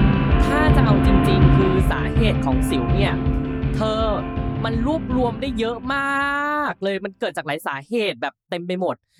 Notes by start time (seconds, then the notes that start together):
Already playing: E3 G3 C4
0.11 C#2 G3 C4 E4, ride
0.29 D2 D3 A3 C4 F4, kick, ride
0.50 D2, ride
0.68 D2, kick, snare, ride
0.84 D2 A3 C4 F4, ride
1.02 G2 D3 A3 C4 F4, kick, ride
1.20 D2 A3 C4 F4
1.25 snare, ride
1.39 D2 D3 A3 C4 F4, kick, ride
1.43 snare
1.58 A3 C4 F4, ride
1.62 snare
1.77 D2 D3, kick, closed hi-hat
1.96 D2 A3, closed hi-hat
2.16 D2 D3, kick, snare, closed hi-hat
2.34 C4, closed hi-hat
2.51 D2 A3, kick, closed hi-hat
2.69 D2 F4, closed hi-hat
2.88 D2 C4, kick, snare, closed hi-hat
3.07 D2 D3, snare, closed hi-hat
3.25 D2 D3, kick, closed hi-hat
3.43 D2 A3, closed hi-hat
3.62 D2 D3, kick, snare, closed hi-hat
3.80 C4, closed hi-hat
3.99 D2 A3, kick, closed hi-hat
4.17 D2 F4, closed hi-hat
4.36 G1 C4, kick, snare, closed hi-hat
4.55 A1 A2, snare, closed hi-hat
4.73 A1 A2, kick, closed hi-hat
4.91 A1 G3, closed hi-hat
5.09 A1 E3, kick, snare, closed hi-hat
5.28 C4, closed hi-hat
5.46 A1 G3, kick, closed hi-hat
5.64 A1 E4, closed hi-hat
5.83 A1 C4, kick, snare, closed hi-hat
6.02 A1 E3, snare, closed hi-hat
6.20 A1 A2, kick, closed hi-hat
6.39 A1 G3, closed hi-hat
6.57 A1 E3, finger snap, kick, closed hi-hat
6.76 C4, closed hi-hat
6.95 A1 G3, kick, closed hi-hat
7.13 A1 E4, closed hi-hat
7.32 A1 C4, kick, snare, closed hi-hat
7.50 A1 E3, snare, closed hi-hat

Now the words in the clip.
ถ้าจะเอาจริง ๆ คือสาเหตุของสิวเนี่ยเธอมันรวบรวมได้เยอะมากเลยมันเกิดจากหลายสาเหตุแบบเต็มไปหมด